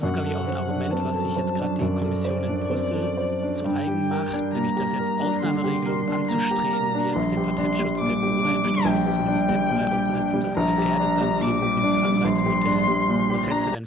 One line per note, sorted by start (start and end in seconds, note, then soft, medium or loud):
0.02 1.77 F#2 medium
0.02 3.60 F#3 medium
0.02 0.92 F#5 medium
0.25 0.61 A4 soft
0.47 0.83 C5 soft
0.69 1.05 D4 soft
0.91 1.28 C4 soft
0.91 1.81 A5 medium
1.15 1.50 A4 soft
1.36 1.72 C5 soft
1.59 1.94 D4 soft
1.79 3.61 F#2 soft
1.79 3.66 D5 medium
2.04 2.38 A4 soft
2.25 2.60 C5 soft
2.48 2.84 D4 soft
2.70 3.07 C4 soft
2.93 3.32 A4 soft
3.17 3.56 C5 soft
3.43 3.65 D4 soft
3.64 5.38 G2 medium
3.64 7.10 G3 medium
3.64 4.53 G5 medium
3.88 4.24 G4 soft
4.11 4.46 A#4 soft
4.33 4.68 D4 medium
4.54 4.90 A#3 medium
4.54 5.40 A#5 medium
4.76 5.11 G4 soft
4.98 5.33 A#4 soft
5.21 5.56 D4 medium
5.41 5.77 D3 medium
5.41 6.30 C6 medium
5.64 5.99 G4 medium
5.86 6.20 A#4 medium
6.07 6.42 D4 medium
6.28 6.64 A#3 medium
6.28 7.14 A#5 medium
6.51 6.85 G4 medium
6.73 7.07 A#4 medium
6.94 7.15 D4 medium
7.14 8.82 A#1 medium
7.14 10.52 G3 medium
7.14 7.99 C6 loud
7.37 7.71 G4 medium
7.58 7.92 D4 medium
7.79 8.13 G3 medium
8.00 8.34 A#2 medium
8.00 8.87 D6 loud
8.22 8.56 G4 medium
8.43 8.77 D4 medium
8.65 8.99 G3 medium
8.85 10.52 A#1 medium
8.85 10.56 G5 loud
9.06 9.41 G4 medium
9.27 9.62 D4 medium
9.49 9.83 G3 medium
9.70 10.05 A#2 medium
9.91 10.26 G4 medium
10.13 10.47 D4 medium
10.34 10.56 G3 medium
10.55 12.22 A#1 medium
10.55 13.75 G3 medium
10.55 11.43 A#5 loud
10.78 11.12 G4 medium
10.99 11.33 D4 medium
11.21 11.54 G3 medium
11.41 11.75 A#2 medium
11.41 12.27 D6 loud
11.62 11.96 G4 medium
11.83 12.17 D4 medium
12.04 12.38 G3 medium
12.25 13.75 A#1 medium
12.25 13.52 C6 loud
12.46 12.79 G4 medium
12.67 13.00 D4 medium
12.88 13.21 G3 medium
13.08 13.42 A#2 medium
13.30 13.64 G4 medium
13.50 13.75 D4 medium
13.50 13.75 A#5 loud